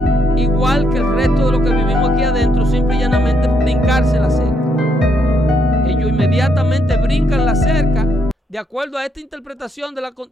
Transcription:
Already playing: analog synth pad D3 G3 B3 E4, harp F#5
0.05 808-style bass E1, harp E5
1.00 harp D5
1.24 808-style bass E1, harp E5
1.71 harp G5
1.95 harp F#5
2.42 808-style bass E1
2.89 harp G5
3.13 808-style bass B1, analog synth pad C3 D#3 A3, harp D#5
3.60 harp E5
3.83 808-style bass B1, harp D#5
4.78 harp C5
5.01 808-style bass B1, harp D#5
5.49 harp F#5
5.73 harp E5
6.20 808-style bass F#2, harp D#5
6.90 808-style bass E1, analog synth pad D3 G3 B3 E4, harp E5
7.38 harp F#5
7.61 808-style bass E1, harp E5

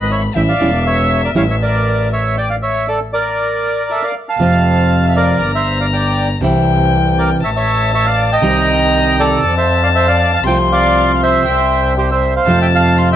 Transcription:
Already playing: double bass G#1, bandoneon D#5, violin B5
0.10 bandoneon C#5 E5
0.35 double bass A1, nylon-string guitar E3 G3 C#4 E4, violin E5, bandoneon E5 G5
0.49 bandoneon D5 F5
0.60 double bass E1, nylon-string guitar E3 G3 C#4 E4
0.86 bandoneon C#5 E5
1.25 bandoneon A#4 D5
1.35 double bass A1, nylon-string guitar E3 G3 C#4 E4, bandoneon C#5 F5
1.50 bandoneon C#5 E5
1.62 bandoneon A#4 D5
2.13 bandoneon C#5 E5
2.37 bandoneon D5 G5
2.50 bandoneon D5 F5
2.62 bandoneon C#5 E5
2.88 bandoneon A4 D5
3.13 bandoneon A#4 D5
3.90 bandoneon A4 E5
4.03 bandoneon D5 F5
4.29 bandoneon F5 A5
4.39 double bass F2, nylon-string guitar C3 F3 A3 C4 F4, violin F5
5.09 bandoneon E5
5.16 bandoneon A#4 D5
5.40 double bass G1, violin A#5
5.55 bandoneon C5 E5
5.80 bandoneon D5 F5
5.93 bandoneon D5 G5
6.41 double bass C2, nylon-string guitar C3 E3 G3 C4 E4, violin G5
7.18 bandoneon A#4 D5
7.43 double bass A1, bandoneon C#5 E5, violin A5
7.56 bandoneon C#5 E5
7.94 bandoneon C#5 E5
8.06 bandoneon D5 F5
8.32 bandoneon D#5 G5
8.41 double bass C2, nylon-string guitar C3 D#3 G3 C4 G4, violin A#5
9.20 bandoneon A4 D5
9.43 double bass F2, violin A5
9.57 bandoneon C5 E5
9.83 bandoneon D5 F5
9.95 bandoneon C5 E5
10.08 bandoneon D5 F5
10.34 bandoneon F5 A5
10.44 double bass C2, nylon-string guitar C3 F3 A3 C4, bandoneon C5 G5, violin C6
10.48 nylon-string guitar F4
10.72 bandoneon D5 F5
11.15 bandoneon F5
11.23 bandoneon C5 E5
11.45 double bass C2, violin G5
11.98 bandoneon G4 C5
12.11 bandoneon C5 E5
12.36 bandoneon C5 F5
12.46 double bass F2, nylon-string guitar C3 F3 A3 C4 F4, violin A5
12.62 bandoneon E5 G5
12.75 bandoneon F5 A5
12.98 violin C6

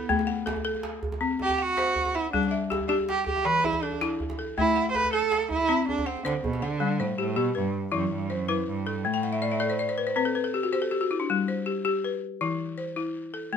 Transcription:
Already playing: cello B3, balafon A4
0.09 balafon A3, djembe tone, djembe bass
0.19 djembe slap
0.27 balafon F#5, djembe slap
0.46 balafon A4, djembe slap, djembe tone
0.56 djembe bass
0.65 balafon A4
0.75 djembe tone
0.83 djembe slap
1.03 djembe bass
1.12 djembe slap, djembe tone
1.21 balafon C4
1.31 djembe slap
1.39 cello G4, djembe tone
1.49 djembe slap, djembe bass
1.53 cello G4
1.58 cello F#4, balafon F#5
1.77 balafon C5, djembe slap
1.96 djembe slap, djembe bass
2.05 djembe slap, djembe tone
2.15 cello E4, balafon F#5
2.33 balafon G3, cello D4, djembe tone, djembe bass
2.43 djembe slap
2.51 balafon E5, djembe slap
2.70 balafon G4, djembe slap, djembe tone
2.80 djembe bass
2.88 cello D4, balafon G4
2.99 djembe tone
3.09 cello G4, djembe slap
3.27 cello G4, djembe bass
3.36 djembe slap, djembe tone
3.45 balafon E3, cello B4
3.55 djembe slap
3.64 cello E4, djembe tone
3.73 djembe slap, djembe bass
3.83 cello D4, balafon A4
3.92 djembe tone
4.01 balafon E4, djembe slap
4.20 djembe slap, djembe bass
4.30 djembe slap, djembe tone
4.39 balafon A4, djembe slap
4.58 balafon A3, cello E4, djembe slap, djembe tone, djembe bass
4.67 djembe slap
4.76 balafon F#5, djembe slap
4.91 cello C5, djembe tone
4.95 balafon A4, cello B4
5.04 djembe slap, djembe bass
5.13 balafon A4, cello A4, djembe slap
5.22 djembe tone
5.32 djembe slap
5.50 cello E4, djembe slap, djembe bass
5.60 djembe tone
5.69 balafon C4
5.89 cello D4, djembe tone
5.98 djembe slap, djembe bass
6.06 cello C4, balafon F#5
6.17 djembe tone
6.25 cello D3, balafon C5, djembe slap
6.44 cello B2, djembe bass
6.53 djembe slap, djembe tone
6.62 cello D3, balafon F#5
6.72 djembe slap
6.80 balafon G3
7.00 cello A2, balafon C5
7.18 cello A2, balafon G4
7.36 cello B2, balafon G4
7.55 cello G2, balafon B4
7.92 cello F#2, balafon E3 E4
8.12 cello G2
8.30 cello F#2, balafon C5
8.48 balafon E4 B4
8.68 cello G2
8.87 balafon A4
9.05 cello A2, balafon A3
9.14 balafon G5
9.23 balafon F#5
9.33 balafon E5
9.42 balafon D5
9.52 balafon E5
9.60 balafon A4 D5
9.70 balafon C5
9.79 balafon D5
9.89 balafon C5
9.98 balafon B4
10.07 balafon C5
10.16 balafon C4 B4
10.25 balafon A4
10.35 balafon B4
10.44 balafon A4
10.54 balafon G4
10.63 balafon F#4
10.73 balafon G4 C5
10.82 balafon A4
10.91 balafon G4
11.01 balafon F#4
11.11 balafon E4
11.20 balafon D4
11.30 balafon G3
11.48 balafon C5
11.66 balafon G4
11.85 balafon G4
12.04 balafon B4
12.41 balafon E3 E4
12.78 balafon C5
12.96 balafon E4
13.34 balafon A4
13.53 balafon A3

